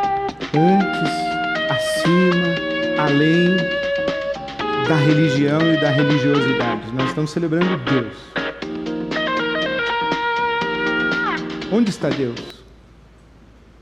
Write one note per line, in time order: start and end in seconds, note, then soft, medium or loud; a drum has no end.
0.00 0.27 C2 medium
0.00 0.26 G4 medium
0.00 hi-hat pedal medium
0.00 high tom medium
0.17 kick soft
0.29 0.52 D#2 medium
0.29 hi-hat pedal medium
0.29 mid tom medium
0.42 snare medium
0.54 0.91 D#2 medium
0.54 0.77 F3 medium
0.54 0.77 A#3 medium
0.54 0.77 D#4 medium
0.54 0.78 G4 medium
0.54 0.81 G5 medium
0.54 kick loud
0.54 hi-hat pedal medium
0.54 ride medium
0.68 ride medium
0.79 1.71 F3 medium
0.79 1.70 A#3 medium
0.79 1.71 D#4 medium
0.79 1.71 G4 medium
0.79 1.53 F5 medium
0.79 hi-hat pedal medium
0.93 1.29 D#3 medium
0.93 snare soft
0.93 ride medium
1.05 snare medium
1.05 hi-hat pedal medium
1.05 ride medium
1.19 ride medium
1.30 1.55 D#3 medium
1.30 hi-hat pedal medium
1.44 kick medium
1.44 ride soft
1.55 1.69 C#2 medium
1.55 2.05 D#5 medium
1.55 hi-hat pedal medium
1.55 ride medium
1.69 ride medium
1.80 muted upright bass stroke soft
1.80 hi-hat pedal medium
1.94 2.19 D#2 medium
1.94 ride soft
2.05 2.32 C5 medium
2.05 snare loud
2.05 hi-hat pedal medium
2.05 ride medium
2.19 muted upright bass stroke soft
2.19 snare soft
2.19 ride medium
2.31 2.56 C#2 medium
2.31 4.31 C#5 medium
2.31 hi-hat pedal medium
2.45 ride medium
2.56 2.94 D#2 medium
2.56 2.80 F3 medium
2.56 2.80 A#3 medium
2.56 2.80 D#4 medium
2.56 2.80 G4 medium
2.56 kick loud
2.56 hi-hat pedal medium
2.56 ride medium
2.70 ride medium
2.82 3.73 F3 medium
2.82 3.73 A#3 medium
2.82 3.73 D#4 medium
2.82 3.73 F4 medium
2.82 hi-hat pedal medium
2.96 3.32 D#3 medium
2.96 snare soft
2.96 ride medium
3.07 snare medium
3.07 hi-hat pedal medium
3.07 ride medium
3.21 ride medium
3.33 3.58 D#3 medium
3.33 hi-hat pedal medium
3.46 kick medium
3.46 ride soft
3.58 3.72 C#2 medium
3.58 hi-hat pedal medium
3.58 ride medium
3.71 ride medium
3.83 4.08 C#5 medium
3.83 muted upright bass stroke soft
3.83 kick medium
3.83 snare soft
3.83 hi-hat pedal medium
3.95 4.22 D#2 medium
3.95 ride medium
4.08 4.34 D#5 medium
4.08 snare loud
4.08 hi-hat pedal medium
4.08 ride medium
4.21 muted upright bass stroke soft
4.21 ride medium
4.33 4.59 C#2 medium
4.33 4.59 G5 medium
4.33 hi-hat pedal medium
4.48 snare soft
4.48 ride medium
4.59 4.96 G#1 medium
4.59 4.83 F3 medium
4.59 4.83 A#3 medium
4.59 4.83 D#4 medium
4.59 4.83 G4 medium
4.59 4.86 G#4 medium
4.59 kick loud
4.59 hi-hat pedal medium
4.59 ride medium
4.73 ride medium
4.84 5.76 A#2 medium
4.84 5.76 F3 medium
4.84 5.76 D#4 medium
4.84 5.76 G4 medium
4.84 5.33 B4 medium
4.84 hi-hat pedal medium
4.98 5.34 G#2 medium
4.98 snare soft
4.98 ride medium
5.09 snare medium
5.09 hi-hat pedal medium
5.09 ride medium
5.24 ride medium
5.35 5.60 G#2 medium
5.35 hi-hat pedal medium
5.48 kick medium
5.48 ride soft
5.60 5.73 F1 medium
5.60 6.01 D#5 medium
5.60 hi-hat pedal medium
5.60 ride medium
5.74 ride medium
5.85 muted upright bass stroke soft
5.85 snare soft
5.85 hi-hat pedal medium
5.98 6.24 G#1 medium
5.98 6.33 B4 medium
5.98 ride medium
6.10 snare medium
6.10 hi-hat pedal medium
6.10 ride medium
6.23 muted upright bass stroke soft
6.23 ride medium
6.34 6.60 F1 medium
6.34 6.62 F3 medium
6.34 6.62 A#3 medium
6.34 6.61 D#4 medium
6.34 6.62 G#4 medium
6.34 6.61 A#4 medium
6.34 hi-hat pedal medium
6.48 ride medium
6.60 6.71 F2 medium
6.60 6.70 C4 medium
6.60 6.70 D#4 medium
6.60 6.70 F4 medium
6.60 6.70 G#4 medium
6.60 6.70 C5 medium
6.60 kick medium
6.60 snare medium
6.99 7.09 F2 medium
6.99 7.08 C4 medium
6.99 7.07 D#4 medium
6.99 7.07 F4 medium
6.99 7.08 F4 medium
6.99 7.07 G#4 medium
6.99 7.08 C5 medium
6.99 kick medium
6.99 snare medium
7.61 7.72 D#2 medium
7.61 7.71 C#4 medium
7.61 7.71 D#4 medium
7.61 7.71 G#4 medium
7.61 7.71 A#4 medium
7.61 7.71 C#5 medium
7.61 7.72 D#5 medium
7.61 kick medium
7.61 snare medium
7.86 7.97 D#2 medium
7.86 7.96 C#4 medium
7.86 7.95 D#4 medium
7.86 7.95 G#4 medium
7.86 7.96 A#4 medium
7.86 7.96 C#5 medium
7.86 7.96 D#5 medium
7.86 kick medium
7.86 snare medium
8.36 8.47 D#2 medium
8.36 8.46 C#4 medium
8.36 8.46 D#4 medium
8.36 8.46 G#4 medium
8.36 8.46 A#4 medium
8.36 8.46 C#5 medium
8.36 8.46 D#5 medium
8.36 kick medium
8.36 snare medium
8.62 8.99 D#2 medium
8.62 8.85 F3 medium
8.62 8.85 A#3 medium
8.62 8.85 D#4 medium
8.62 8.85 G4 medium
8.62 kick loud
8.62 hi-hat pedal medium
8.62 ride medium
8.75 kick medium
8.86 9.76 F3 medium
8.86 9.77 A#3 medium
8.86 9.76 D#4 medium
8.86 9.76 A#4 medium
8.86 hi-hat pedal medium
8.86 ride medium
9.00 9.35 D#3 medium
9.11 snare medium
9.11 hi-hat pedal medium
9.11 ride medium
9.16 9.28 D#5 medium
9.25 9.38 C5 medium
9.25 snare soft
9.36 9.61 D#3 medium
9.36 9.52 A#4 medium
9.36 kick medium
9.36 hi-hat pedal medium
9.36 ride medium
9.55 9.66 D#5 medium
9.62 9.75 C#2 medium
9.62 hi-hat pedal medium
9.62 ride medium
9.66 9.79 C5 medium
9.79 9.89 A#4 medium
9.86 11.35 A#4 medium
9.86 muted upright bass stroke soft
9.86 hi-hat pedal medium
9.86 ride medium
10.01 10.25 D#2 medium
10.12 snare loud
10.12 hi-hat pedal medium
10.12 ride medium
10.26 muted upright bass stroke soft
10.36 10.61 C#2 medium
10.36 hi-hat pedal medium
10.36 ride medium
10.61 10.98 D#2 medium
10.61 10.84 F3 medium
10.61 10.84 A#3 medium
10.61 10.84 D#4 medium
10.61 10.84 G4 medium
10.61 kick loud
10.61 hi-hat pedal medium
10.61 ride medium
10.75 kick medium
10.86 11.76 F3 medium
10.86 11.76 A#3 medium
10.86 11.76 D#4 medium
10.86 11.76 G4 loud
10.86 kick medium
10.86 hi-hat pedal medium
10.86 ride medium
11.00 11.36 D#3 medium
11.00 ride medium
11.11 snare medium
11.11 hi-hat pedal medium
11.11 ride medium
11.25 snare soft
11.37 11.61 D#3 medium
11.37 hi-hat pedal medium
11.37 ride medium
11.50 snare soft
11.50 ride medium
11.61 11.74 C#2 medium
11.61 kick medium
11.61 hi-hat pedal medium
11.61 ride medium
11.86 muted upright bass stroke soft
11.86 kick medium
11.86 hi-hat pedal medium
11.86 ride medium
12.01 12.24 D#2 medium
12.11 snare loud
12.11 hi-hat pedal medium
12.11 ride medium
12.26 muted upright bass stroke soft
12.36 12.50 C#2 medium
12.36 hi-hat pedal medium
12.36 ride medium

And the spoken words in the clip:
antes, acima, além da religião e da religiosidade. Nós estamos celebrando Deus. Onde está Deus?